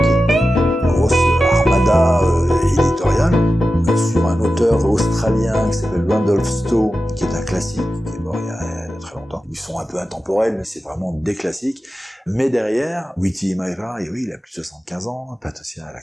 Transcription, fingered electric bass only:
0.00 0.33 A1 loud
0.41 0.53 B1 loud
0.55 0.66 E1 loud
0.82 0.94 E1 loud
0.96 1.08 D#1 medium
1.10 1.44 E1 loud
1.52 1.63 A1 loud
1.65 1.88 B1 medium
1.94 2.16 E2 loud
2.21 2.55 E1 loud
2.63 2.74 F#1 medium
2.76 2.88 E1 loud
3.04 3.16 G1 medium
3.18 3.29 G#1 medium
3.32 3.66 A1 loud
3.74 3.85 E2 medium
3.88 4.11 A2 loud
4.15 4.61 E2 medium
4.71 4.94 C#2 medium
4.99 5.22 A1 medium
5.27 5.50 B1 loud
5.55 5.89 G#1 loud
5.96 6.08 E2 medium
6.10 6.33 G#2 loud
6.38 6.83 B1 medium
6.94 7.16 G#1 medium
7.21 7.44 G1 medium
7.48 7.71 G#1 loud
7.76 8.10 A1 loud
8.18 8.30 E2 medium
8.32 8.54 A2 loud
8.60 9.05 E2 loud
9.15 9.38 C#2 medium
9.43 9.66 F#1 medium
9.71 9.94 G1 loud
9.98 10.33 G#1 loud
10.40 10.51 E2 medium
10.54 10.77 G#2 loud
10.81 11.27 B1 medium
11.37 11.60 G#1 medium
11.64 11.87 F#1 medium
11.92 12.15 G1 medium

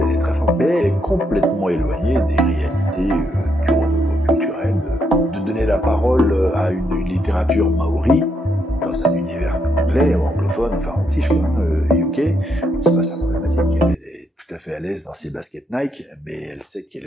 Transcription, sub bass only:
0.00 0.52 D2 medium
0.83 0.99 G2 medium
1.06 1.15 A1 medium
1.30 1.38 D1 medium
1.78 1.94 A1 medium
2.02 2.67 D2 medium
2.73 2.89 G2 medium
2.97 3.26 D1 medium
3.34 3.41 G2 medium
3.45 4.33 D2 medium
4.63 4.79 G2 medium
4.87 4.96 A1 medium
5.11 5.19 D1 medium
5.59 5.75 A1 medium
5.83 6.48 D2 loud
6.54 6.70 G2 medium
6.78 7.07 D1 medium
7.14 7.21 G2 medium
7.25 8.14 D2 medium
8.44 8.60 G2 medium
8.68 8.76 A1 medium
8.92 9.00 D1 medium
9.40 9.56 A1 medium
9.63 10.29 D2 loud
10.35 10.51 G2 medium
10.59 10.88 D1 medium
10.95 11.02 G2 loud
11.06 11.95 D2 medium
12.25 12.41 G2 medium
12.49 12.57 A1 medium
12.73 12.81 D1 medium
13.20 13.36 A1 medium
13.44 13.94 D2 medium

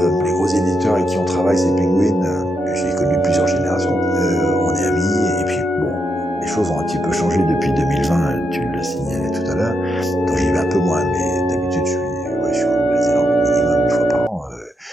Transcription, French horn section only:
0.00 0.34 F#4 medium
0.38 1.47 A4 medium
1.47 2.29 B4 medium
2.29 2.56 C#5 medium
2.56 3.63 D5 medium
3.65 4.72 B4 medium
4.75 5.84 F#4 medium
5.83 6.91 F4 medium
6.92 7.79 G#4 medium
7.96 8.76 A4 medium
8.78 9.05 B4 medium
9.06 10.14 C#5 medium
10.14 11.18 A4 medium
11.19 12.25 C#5 medium
12.26 14.27 D5 medium

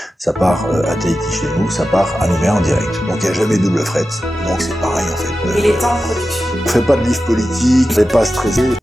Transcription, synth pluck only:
0.35 0.44 A4 medium
0.48 0.56 A3 medium
0.60 0.68 A3 medium
0.72 0.80 A3 medium
0.84 0.92 C#5 loud
0.96 1.04 A3 medium
1.08 1.16 A3 medium
1.20 1.28 A4 medium
1.32 1.40 A3 medium
1.44 1.53 A3 medium
1.69 1.77 A3 medium
1.81 1.89 A3 medium
1.93 2.01 E4 medium
2.05 2.13 A3 medium
2.17 2.25 A3 medium
2.29 2.37 E4 medium
2.41 2.49 A3 medium
2.53 2.61 A3 medium
2.77 2.86 A3 medium
2.90 2.98 E4 medium
3.02 3.10 A3 medium
3.14 3.22 A3 medium
3.26 3.34 A3 medium
4.22 4.31 B4 medium
4.35 4.43 E4 medium
4.47 4.55 E4 medium
4.59 4.67 E4 medium
4.71 4.79 D5 loud
4.83 4.91 E4 medium
4.95 5.03 E4 medium
5.07 5.15 B4 medium
5.19 5.28 E4 medium
5.31 5.40 E4 medium
5.56 5.64 E4 medium
5.68 5.76 E4 medium
5.80 5.88 F#4 medium
5.92 6.00 E4 medium
6.04 6.12 E4 medium
6.16 6.24 F#4 medium
6.28 6.36 E4 medium
6.40 6.49 E4 medium
6.65 6.73 E4 medium
6.77 6.85 E4 medium
6.89 6.97 E4 medium
7.01 7.09 E4 medium
7.13 7.21 E4 medium
8.10 8.18 C#5 loud
8.22 8.30 F#4 medium
8.34 8.42 F#4 medium
8.46 8.54 F#4 medium
8.58 8.66 E5 loud
8.70 8.78 F#4 medium

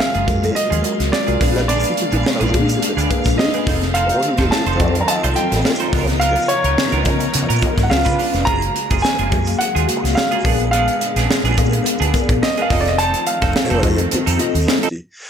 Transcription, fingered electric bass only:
0.15 0.25 F#1 medium
0.28 0.49 F#2 medium
0.71 0.81 D#2 medium
1.00 1.10 C#2 medium
1.28 1.38 C2 medium
1.41 1.83 A#1 loud
2.13 2.22 A#1 medium
2.41 2.51 A#1 medium
2.54 2.75 A#2 medium
2.97 3.07 D2 medium
3.26 3.35 A#1 medium
3.67 4.09 F1 loud
4.39 4.48 F1 medium
4.66 4.76 F1 medium
4.80 5.01 F2 medium
5.24 5.34 C2 medium
5.52 5.62 A1 medium
5.93 6.35 C#2 loud
6.64 6.74 C#2 medium
6.92 7.02 C#2 medium
7.06 7.27 C#3 loud
7.35 7.46 C#3 medium
7.50 7.59 A#2 medium
7.78 7.88 G#2 medium
7.91 8.02 C#2 loud
8.06 8.16 C#3 medium
8.34 8.44 F1 medium
8.91 9.01 F#1 medium
9.19 9.29 F#1 medium
9.32 9.53 F#2 loud
9.76 9.85 D#2 loud
10.04 10.14 C#2 medium
10.45 10.87 A#1 medium
11.16 11.26 A#1 loud
11.44 11.54 A#1 medium
11.58 11.79 A#2 medium
12.00 12.10 D2 medium
12.29 12.39 A#1 medium
12.71 13.13 F1 loud
13.42 13.52 F1 loud
13.71 13.80 F1 medium
13.83 14.04 F2 medium
14.13 muted fingered electric bass stroke soft
14.27 14.37 F2 loud
14.55 14.64 D#2 medium

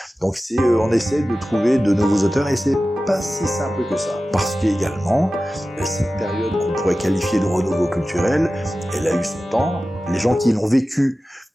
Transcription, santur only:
0.58 3.22 C5 medium
1.54 3.91 D5 medium
2.02 2.96 A#4 medium
2.73 5.75 G#4 medium
2.97 5.78 A#4 medium
3.45 4.40 C5 medium
3.92 5.33 D5 medium
4.41 6.68 C5 medium
5.34 7.71 D5 medium
5.82 6.76 A#4 medium
6.53 9.55 G#4 medium
6.69 7.23 C5 medium
6.77 9.58 A#4 medium
7.23 8.18 C5 medium
7.72 9.12 D5 medium
8.19 10.51 C5 medium
9.12 10.51 D5 medium
9.60 10.51 A#4 medium
10.31 10.51 G#4 medium

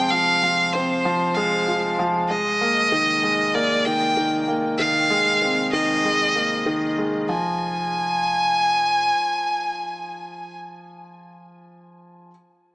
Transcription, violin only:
0.00 0.12 G5 loud
0.10 0.74 F5 loud
0.73 1.36 C5 loud
1.34 1.98 F5 loud
2.28 3.56 D#5 loud
3.54 3.87 D5 loud
3.85 4.48 G5 loud
4.78 5.69 F5 loud
5.73 6.94 D#5 loud
7.28 10.55 G#5 loud

